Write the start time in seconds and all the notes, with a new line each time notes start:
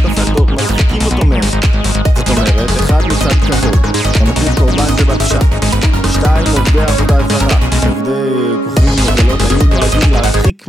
Already playing: G#3 D#4
0.06 G#1 G#3
0.16 G#1 G#3, open hi-hat
0.27 G#1 G#3, closed hi-hat
0.37 G#3, kick, closed hi-hat
0.48 G#1 A#3
0.58 G#2 G#3, open hi-hat
0.69 G#1 B3, closed hi-hat
0.79 D#4, kick, clap, closed hi-hat
0.90 B1 G#3
1.00 B1 G#3, open hi-hat
1.11 B1 B3, closed hi-hat
1.21 A#3, kick, closed hi-hat
1.32 G#1 F#3
1.42 G#1 G#3, open hi-hat
1.53 G#1 D#4, closed hi-hat
1.63 G#3, kick, clap, closed hi-hat
1.74 G#1 G#3
1.84 G#1 F#3, open hi-hat
1.95 G#1 G#3, closed hi-hat
2.05 G#3 C#4 D#5, kick, closed hi-hat
2.16 G#1 G#3 G#4, cross-stick
2.26 G#1 G#3 G#4, open hi-hat
2.37 G#1 B3 E5, cross-stick, closed hi-hat
2.47 D#4 G#4, kick, clap, closed hi-hat
2.58 F#1 G#3 D#5
2.68 F#1 G#3 G#4, cross-stick, open hi-hat
2.79 F#1 B3 G#4, closed hi-hat
2.89 A#3 D#5, kick, cross-stick, closed hi-hat
3.00 G#1 F#3 G#4
3.10 G#1 G#3 G#4, cross-stick, open hi-hat
3.21 G#1 B3 D#5, closed hi-hat
3.31 D#4 G#4, kick, clap, closed hi-hat
3.42 G#1 G#3 G#4, cross-stick
3.52 G#1 G#3 F#5, open hi-hat
3.63 G#1 G#3 G#4, cross-stick, closed hi-hat
3.73 G#3 C#5, kick, closed hi-hat
3.84 G#1 G#3 D#4, cross-stick
3.94 G#2 G#3 D#4, open hi-hat
4.05 G#1 B3 D#5, closed hi-hat
4.15 D#4, kick, cross-stick, clap, closed hi-hat
4.26 B1 G#3 C#5
4.36 B1 G#3 D#4, open hi-hat
4.47 B1 B3 D#4, closed hi-hat
4.57 A#3 D#5, kick, cross-stick, closed hi-hat
4.68 G#1 F#3 D#4
4.78 G#1 G#3 D#4, open hi-hat
4.89 G#1 B3 D#5, cross-stick, closed hi-hat
4.99 D#4, kick, clap, closed hi-hat
5.09 G#1 G#3 D#4, cross-stick
5.20 G#1 G#3 E5, open hi-hat
5.30 G#1 G#3 D#4, cross-stick, closed hi-hat
5.41 G#3 A#4, kick, closed hi-hat
5.51 G#1 G#3 D#4
5.62 G#1 G#3 D#4, cross-stick, open hi-hat
5.72 G#1 B3 B4, closed hi-hat
5.83 D#4, kick, cross-stick, clap, closed hi-hat
5.93 F#1 G#3 A#4
6.04 F#1 G#3 D#4, cross-stick, open hi-hat
6.14 F#1 B3 D#4, closed hi-hat
6.25 A#3 B4, kick, closed hi-hat
6.35 G#1 F#3 D#4, cross-stick
6.46 G#1 G#3 D#4, open hi-hat
6.56 G#1 B3 B4, cross-stick, closed hi-hat
6.67 D#4, kick, clap, closed hi-hat
6.77 G#1 G#3 D#4, cross-stick
6.88 G#1 G#3 C#5, open hi-hat
6.98 G#1 G#3 D#4, closed hi-hat
7.09 G#3 G#4, kick, cross-stick, closed hi-hat
7.19 G#1 G#3
7.30 G#2 G#3, cross-stick, open hi-hat
7.40 G#1 B3 A#4, closed hi-hat
7.51 G#3 D#4, kick, cross-stick, clap, closed hi-hat
7.61 B1 G#3 G#4
7.72 B1 G#3, open hi-hat
7.82 B1 G#3 B3, cross-stick, closed hi-hat
7.93 swell
8.77 G#3 D#4 D#5, kick, closed hi-hat, crash
8.87 G#1 G#3 G#4, cross-stick
8.98 G#1 G#3 G#4, open hi-hat
9.08 G#1 B3 E5, cross-stick, closed hi-hat
9.19 D#4 G#4, kick, clap, closed hi-hat
9.29 F#1 G#3 D#5
9.40 F#1 G#3 G#4, cross-stick, open hi-hat
9.50 F#1 B3 G#4, closed hi-hat
9.61 A#3 D#5, kick, cross-stick, closed hi-hat
9.71 G#1 F#3 G#4
9.82 G#1 G#3 G#4, cross-stick, open hi-hat
9.92 G#1 B3 D#5, closed hi-hat
10.03 D#4 G#4, kick, clap, closed hi-hat
10.13 G#1 G#3 G#4, cross-stick
10.23 G#1 G#3 F#5, open hi-hat
10.34 G#1 G#3 G#4, cross-stick, closed hi-hat
10.44 G#3 C#5, kick, closed hi-hat